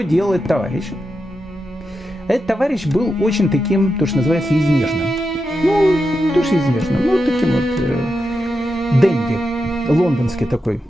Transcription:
0.03 B2 G#3
0.89 F#3
2.63 G#3
4.13 E4
5.46 E3 D#4
6.29 C#4
6.69 B3
7.89 A#3

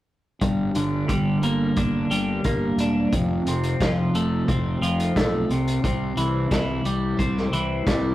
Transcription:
0.41 G1 G2, kick, closed hi-hat
0.75 G1 D3, closed hi-hat
1.08 G1 G3, kick, closed hi-hat
1.41 G1 A#3, closed hi-hat
1.76 G1 D4, kick, closed hi-hat
2.09 G1 G3, closed hi-hat
2.44 G1 A#3, kick, closed hi-hat
2.76 E1, closed hi-hat
2.80 D4
3.12 F1 F2, kick, closed hi-hat
3.45 F1 C3, closed hi-hat
3.63 closed hi-hat
3.80 F1 F3, kick, snare, closed hi-hat
4.13 F1 A3, closed hi-hat
4.48 F1 C4, kick, closed hi-hat
4.81 F1 F3, closed hi-hat
5.00 closed hi-hat
5.16 B1 A3, kick, snare, closed hi-hat
5.49 C2 C3, closed hi-hat
5.68 closed hi-hat
5.84 C2 C3, kick, closed hi-hat
6.17 C2 E3, closed hi-hat
6.51 C2 E3, kick, snare, closed hi-hat
6.85 C2 G3, closed hi-hat
7.19 C2 C4, kick, closed hi-hat
7.37 snare
7.52 C2 E3, closed hi-hat
7.86 C2 G3, kick, snare, closed hi-hat

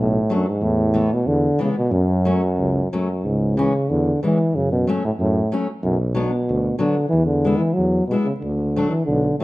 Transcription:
Already playing: B1
0.00 A2
0.30 F#2 F#3 A3 D4
0.48 G#2
0.61 E2 A2
0.94 E3 A3 B3
1.13 B2
1.26 E2 D3
1.59 E3 G#3 B3
1.63 C#3
1.78 B2
1.91 F#2
2.25 F#3 A3 C#4
2.58 C#2
2.92 F#2 F#3 A3 C#4
3.24 C#2 G#2
3.57 C#3 E3 G#3 C#4
3.89 E2 D3
4.23 E3 G#3 C#4
4.55 F#2 C#3
4.72 B2
4.87 F#3 A3 C#4
5.05 A2
5.19 F#2 A2
5.52 F#3 A3 C#4
5.83 B1 F#2
6.15 B2 F#3 B3 D4
6.49 D2
6.79 D3 F#3 B3 D4
7.09 E2 E3
7.26 D3
7.45 G#3 B3 E4
7.58 E3
7.74 F#3
7.78 E2
8.08 B2 G#3 B3
8.13 E4
8.24 C#3
8.40 D2 D3
8.76 F#3 A3 D4
8.90 E3
9.05 B1 D3
9.39 A2

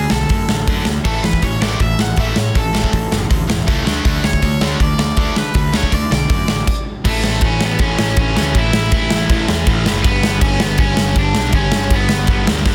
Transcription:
Already playing: G#4
0.10 B1 D3 A3 A4, snare
0.29 F#2 D3 A3, kick, open hi-hat
0.49 A1 D3 A3, snare
0.67 F#2 D3 A3 D4, kick, open hi-hat
0.85 D2 D3 A3, snare
1.04 A1 A2 E3 A3 A4, kick, crash
1.23 A1 A2 E3 B4, snare
1.33 kick
1.42 A1 A2 E3 C#5, kick, open hi-hat
1.62 A1 A2 E3 A3 D5, snare
1.80 A1 A2 E3 E5, kick, open hi-hat
1.99 A1 A2 E3 F#5, snare
2.16 A1 A2 E3 A3 E5, kick, open hi-hat
2.36 A2 E3 C#5, snare
2.55 A1 A2 E3 A4, kick, open hi-hat
2.73 A1 A2 E3 A3, snare
2.84 kick
2.92 A1 A2 E3, kick, open hi-hat
3.11 F#1 A2 E3, snare
3.30 D2 A2 E3, kick, open hi-hat
3.49 E1 A2 E3, snare
3.67 C#2 A2 E3 A3, kick, open hi-hat
3.86 D2 D3 A3 D4, snare
4.05 D2 D3 A3 D4, kick, open hi-hat
4.24 D2 D3 A3 C#5, snare
4.33 kick
4.42 D2 D3 A3, kick, open hi-hat
4.61 D2 D3 A3 D4, snare
4.80 D2 D3 A3 D5, kick, open hi-hat
4.98 D2 D3 A3 D5, snare
5.17 D2 D3 A3 D4, kick, open hi-hat
5.36 D3 A3 B4, snare
5.54 D2 D3 A3, kick, open hi-hat
5.73 D2 D3 A3 D4 C#5, snare
5.83 kick
5.91 D2 D3 A3 D5, kick, open hi-hat
6.10 B1 D3 A3 D5, snare
6.28 F#2 D3 A3, kick, open hi-hat
6.48 A1 D3 A3, snare
6.67 kick, crash
7.04 A1 A2 E3 A3, kick, crash
7.23 A2 E3 A3, snare
7.41 A1 A2 E3 A3, kick, crash
7.45 C#4
7.60 A2 E3 A3 B3, snare
7.79 A1 A2 E3 A3 C#4, kick, crash
7.98 A1 A2 E3 A3, snare
8.16 A1 A2 E3 A3 C#4, kick, crash
8.35 D2 A2 E3 A3, snare
8.54 A1 A2 E3 A3 E4, kick, crash
8.72 A1 A2 E3 A3, snare
8.92 A1 A2 E3 A3 E4, kick, crash
9.10 A2 E3 A3, snare
9.29 A1 A2 E3 A3, kick, crash
9.48 E2 A2 E3 A3, snare
9.67 A1 A2 E3 A3, kick, crash
9.85 F#1 A2 E3 A3, snare
10.03 G1 G2 D3 G3 B3, kick, crash
10.23 G2 D3 G3, snare
10.41 G1 G2 D3 G3 C#4, kick, crash
10.60 G2 D3 G3 B3, snare
10.78 G1 G2 D3 G3 C#4, kick, crash
10.97 G1 G2 D3 G3, snare
11.16 G1 G2 D3 G3 D4, kick, crash
11.34 B1 G2 D3 G3, snare
11.52 G1 G2 D3 G3 C#4, kick, crash
11.72 G1 G2 D3 G3, snare
11.90 G1 G2 D3 G3 B3, kick, crash
12.09 G2 D3 G3, snare
12.27 G1 G2 D3 G3, kick, crash
12.47 D2 G2 D3 G3, snare
12.65 G1 G2 D3 G3, kick, snare

